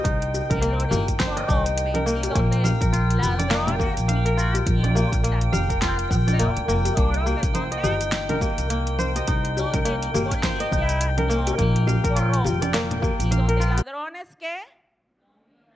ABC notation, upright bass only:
X:1
M:4/4
L:1/16
Q:"Swing 16ths" 1/4=104
K:Cm
V:1 name="Upright bass" clef=bass
C,,2 z C,,2 z G,,,3 z C,,4- C,, z | B,,,2 z B,,,2 z F,,,4 z B,,,4 z | B,,,2 z B,,,2 z F,,,3 z B,,,2 F,,, D,, F,,, z | C,,2 z C,,2 z G,,,4 z C,,4 z |
C,,2 z C,,2 z G,,,3 z C,,4- C,, z | B,,,2 z B,,,2 z F,,,4 z B,,,4 z |]